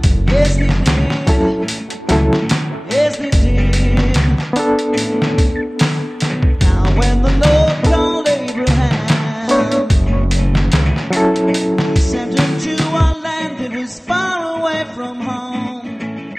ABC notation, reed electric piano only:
X:1
M:4/4
L:1/8
Q:"Swing 16ths" 1/4=73
K:F#m
V:1 name="Reed electric piano"
[F,CEA]3 [F,CEA] z [F,CEA] z2 | z3 [B,DA]4- [B,DA]- | [B,DA]3 [B,DA] z3 [B,Dc] | z3 [F,CEA]4- [F,CEA] |]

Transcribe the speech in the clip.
Yes, they did. Yes, they did. Now when the Lord called Abraham, He sent him to a land that was far away from home.